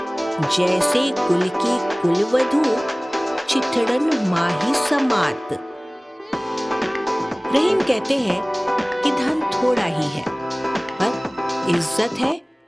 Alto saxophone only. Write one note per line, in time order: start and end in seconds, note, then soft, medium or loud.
0.18 0.40 E4 medium
0.80 1.02 D4 medium
1.17 1.25 B3 medium
1.30 1.37 B3 medium
6.71 6.80 G4 medium
6.82 7.04 G4 medium
7.56 7.78 A4 medium
8.67 9.36 B4 loud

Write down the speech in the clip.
जैसे कुल की कुलवधु चिथड़न माही समात। रहीम कहते हैं कि धन थोड़ा ही है, पर इज़्ज़त है